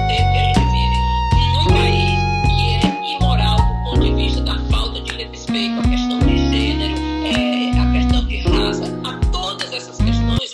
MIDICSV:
0, 0, Header, 1, 6, 480
1, 0, Start_track
1, 0, Tempo, 754717
1, 1070, Time_signature, 6, 3, 24, 8
1, 6604, End_track
2, 0, Start_track
2, 0, Title_t, "Grand piano"
2, 0, Program_c, 0, 0
2, 0, Control_c, 0, 64, 127
2, 0, Note_on_c, 0, 56, 57
2, 0, Note_on_c, 0, 66, 58
2, 0, Note_on_c, 0, 70, 51
2, 0, Note_on_c, 0, 71, 55
2, 0, Note_on_c, 0, 73, 75
2, 1037, Note_off_c, 0, 56, 0
2, 1046, Note_off_c, 0, 66, 0
2, 1050, Note_off_c, 0, 70, 0
2, 1054, Note_on_c, 0, 54, 67
2, 1058, Note_off_c, 0, 71, 0
2, 1064, Note_off_c, 0, 73, 0
2, 1075, Note_on_c, 0, 65, 58
2, 1077, Control_c, 0, 64, 0
2, 1094, Note_on_c, 0, 68, 58
2, 1114, Note_on_c, 0, 70, 65
2, 1192, Control_c, 0, 64, 127
2, 2040, Note_on_c, 0, 78, 70
2, 2147, Note_off_c, 0, 78, 0
2, 2161, Note_on_c, 0, 80, 72
2, 2267, Note_off_c, 0, 80, 0
2, 2279, Note_on_c, 0, 82, 71
2, 2477, Note_off_c, 0, 54, 0
2, 2487, Note_off_c, 0, 65, 0
2, 2494, Note_on_c, 0, 47, 58
2, 2496, Note_off_c, 0, 68, 0
2, 2498, Note_off_c, 0, 82, 0
2, 2500, Note_off_c, 0, 70, 0
2, 2510, Note_on_c, 0, 70, 52
2, 2519, Control_c, 0, 64, 0
2, 2521, Note_on_c, 0, 61, 48
2, 2535, Note_on_c, 0, 63, 50
2, 2548, Note_on_c, 0, 68, 58
2, 2618, Control_c, 0, 64, 127
2, 3916, Note_off_c, 0, 47, 0
2, 3924, Note_off_c, 0, 70, 0
2, 3930, Note_off_c, 0, 61, 0
2, 3935, Note_on_c, 0, 49, 50
2, 3937, Note_off_c, 0, 63, 0
2, 3943, Note_off_c, 0, 68, 0
2, 3954, Note_on_c, 0, 59, 46
2, 3959, Control_c, 0, 64, 0
2, 3970, Note_on_c, 0, 63, 45
2, 3988, Note_on_c, 0, 65, 59
2, 4061, Control_c, 0, 64, 127
2, 5357, Note_off_c, 0, 49, 0
2, 5366, Note_off_c, 0, 59, 0
2, 5375, Note_off_c, 0, 63, 0
2, 5375, Note_on_c, 0, 53, 67
2, 5383, Note_off_c, 0, 65, 0
2, 5390, Note_on_c, 0, 47, 56
2, 5397, Control_c, 0, 64, 0
2, 5409, Note_on_c, 0, 63, 55
2, 5428, Note_on_c, 0, 68, 70
2, 5512, Control_c, 0, 64, 127
2, 6604, Note_off_c, 0, 47, 0
2, 6604, Note_off_c, 0, 53, 0
2, 6604, Note_off_c, 0, 63, 0
2, 6604, Note_off_c, 0, 68, 0
2, 6604, End_track
3, 0, Start_track
3, 0, Title_t, "Lead electric guitar"
3, 0, Program_c, 1, 29
3, 0, Note_on_c, 1, 78, 83
3, 358, Note_on_c, 1, 82, 93
3, 370, Note_off_c, 1, 78, 0
3, 1081, Note_on_c, 1, 80, 80
3, 1096, Note_off_c, 1, 82, 0
3, 2010, Note_off_c, 1, 80, 0
3, 3492, Note_on_c, 1, 58, 70
3, 3663, Note_off_c, 1, 58, 0
3, 3688, Note_on_c, 1, 58, 48
3, 3721, Note_off_c, 1, 58, 0
3, 3726, Note_on_c, 1, 59, 64
3, 3942, Note_off_c, 1, 59, 0
3, 3962, Note_on_c, 1, 61, 70
3, 4194, Note_on_c, 1, 63, 75
3, 4203, Note_off_c, 1, 61, 0
3, 4641, Note_off_c, 1, 63, 0
3, 4647, Note_on_c, 1, 58, 44
3, 4674, Note_off_c, 1, 58, 0
3, 4677, Note_on_c, 1, 59, 64
3, 5188, Note_off_c, 1, 59, 0
3, 6364, Note_on_c, 1, 58, 71
3, 6600, Note_off_c, 1, 58, 0
3, 6604, End_track
4, 0, Start_track
4, 0, Title_t, "Fingered electric bass"
4, 0, Program_c, 2, 33
4, 0, Note_on_c, 2, 32, 101
4, 88, Note_off_c, 2, 32, 0
4, 117, Note_on_c, 2, 30, 83
4, 330, Note_off_c, 2, 30, 0
4, 358, Note_on_c, 2, 35, 101
4, 809, Note_off_c, 2, 35, 0
4, 846, Note_on_c, 2, 29, 96
4, 1055, Note_off_c, 2, 29, 0
4, 1081, Note_on_c, 2, 30, 92
4, 1530, Note_off_c, 2, 30, 0
4, 1556, Note_on_c, 2, 29, 80
4, 1769, Note_off_c, 2, 29, 0
4, 2039, Note_on_c, 2, 34, 89
4, 2489, Note_off_c, 2, 34, 0
4, 2520, Note_on_c, 2, 35, 74
4, 3480, Note_off_c, 2, 35, 0
4, 3480, Note_on_c, 2, 32, 67
4, 3723, Note_off_c, 2, 32, 0
4, 3723, Note_on_c, 2, 36, 71
4, 3933, Note_off_c, 2, 36, 0
4, 3955, Note_on_c, 2, 37, 76
4, 4647, Note_off_c, 2, 37, 0
4, 4917, Note_on_c, 2, 35, 70
4, 5396, Note_off_c, 2, 35, 0
4, 5396, Note_on_c, 2, 29, 86
4, 6327, Note_off_c, 2, 29, 0
4, 6358, Note_on_c, 2, 32, 72
4, 6570, Note_off_c, 2, 32, 0
4, 6604, End_track
5, 0, Start_track
5, 0, Title_t, "Muted fingered electric bass strokes"
5, 4684, Note_on_c, 9, 29, 39
5, 4747, Note_off_c, 9, 29, 0
5, 6604, End_track
6, 0, Start_track
6, 0, Title_t, "Drums"
6, 113, Note_on_c, 9, 42, 51
6, 177, Note_off_c, 9, 42, 0
6, 345, Note_on_c, 9, 42, 74
6, 359, Note_on_c, 9, 38, 112
6, 409, Note_off_c, 9, 42, 0
6, 422, Note_off_c, 9, 38, 0
6, 600, Note_on_c, 9, 42, 43
6, 664, Note_off_c, 9, 42, 0
6, 834, Note_on_c, 9, 42, 45
6, 841, Note_on_c, 9, 36, 83
6, 897, Note_off_c, 9, 42, 0
6, 905, Note_off_c, 9, 36, 0
6, 1073, Note_on_c, 9, 42, 64
6, 1076, Note_on_c, 9, 36, 113
6, 1137, Note_off_c, 9, 42, 0
6, 1140, Note_off_c, 9, 36, 0
6, 1321, Note_on_c, 9, 42, 53
6, 1385, Note_off_c, 9, 42, 0
6, 1553, Note_on_c, 9, 36, 95
6, 1561, Note_on_c, 9, 42, 51
6, 1616, Note_off_c, 9, 36, 0
6, 1624, Note_off_c, 9, 42, 0
6, 1790, Note_on_c, 9, 42, 71
6, 1804, Note_on_c, 9, 38, 119
6, 1854, Note_off_c, 9, 42, 0
6, 1867, Note_off_c, 9, 38, 0
6, 2041, Note_on_c, 9, 42, 52
6, 2105, Note_off_c, 9, 42, 0
6, 2276, Note_on_c, 9, 42, 49
6, 2282, Note_on_c, 9, 36, 81
6, 2340, Note_off_c, 9, 42, 0
6, 2345, Note_off_c, 9, 36, 0
6, 2515, Note_on_c, 9, 36, 78
6, 2516, Note_on_c, 9, 42, 45
6, 2579, Note_off_c, 9, 36, 0
6, 2579, Note_off_c, 9, 42, 0
6, 2756, Note_on_c, 9, 42, 42
6, 2820, Note_off_c, 9, 42, 0
6, 2990, Note_on_c, 9, 36, 69
6, 2994, Note_on_c, 9, 42, 39
6, 3054, Note_off_c, 9, 36, 0
6, 3058, Note_off_c, 9, 42, 0
6, 3229, Note_on_c, 9, 42, 61
6, 3242, Note_on_c, 9, 26, 96
6, 3292, Note_off_c, 9, 42, 0
6, 3306, Note_off_c, 9, 26, 0
6, 3481, Note_on_c, 9, 42, 38
6, 3544, Note_off_c, 9, 42, 0
6, 3712, Note_on_c, 9, 42, 38
6, 3718, Note_on_c, 9, 36, 72
6, 3775, Note_off_c, 9, 42, 0
6, 3782, Note_off_c, 9, 36, 0
6, 3949, Note_on_c, 9, 42, 49
6, 3951, Note_on_c, 9, 36, 96
6, 4013, Note_off_c, 9, 42, 0
6, 4015, Note_off_c, 9, 36, 0
6, 4198, Note_on_c, 9, 42, 42
6, 4261, Note_off_c, 9, 42, 0
6, 4429, Note_on_c, 9, 42, 42
6, 4493, Note_off_c, 9, 42, 0
6, 4662, Note_on_c, 9, 42, 58
6, 4675, Note_on_c, 9, 26, 96
6, 4725, Note_off_c, 9, 42, 0
6, 4739, Note_off_c, 9, 26, 0
6, 4915, Note_on_c, 9, 42, 37
6, 4979, Note_off_c, 9, 42, 0
6, 5147, Note_on_c, 9, 42, 41
6, 5156, Note_on_c, 9, 36, 75
6, 5211, Note_off_c, 9, 42, 0
6, 5220, Note_off_c, 9, 36, 0
6, 5387, Note_on_c, 9, 42, 50
6, 5390, Note_on_c, 9, 36, 90
6, 5451, Note_off_c, 9, 42, 0
6, 5453, Note_off_c, 9, 36, 0
6, 5632, Note_on_c, 9, 42, 46
6, 5696, Note_off_c, 9, 42, 0
6, 5867, Note_on_c, 9, 36, 81
6, 5871, Note_on_c, 9, 42, 40
6, 5930, Note_off_c, 9, 36, 0
6, 5934, Note_off_c, 9, 42, 0
6, 6101, Note_on_c, 9, 42, 64
6, 6114, Note_on_c, 9, 26, 93
6, 6164, Note_off_c, 9, 42, 0
6, 6178, Note_off_c, 9, 26, 0
6, 6356, Note_on_c, 9, 42, 37
6, 6420, Note_off_c, 9, 42, 0
6, 6604, End_track
0, 0, End_of_file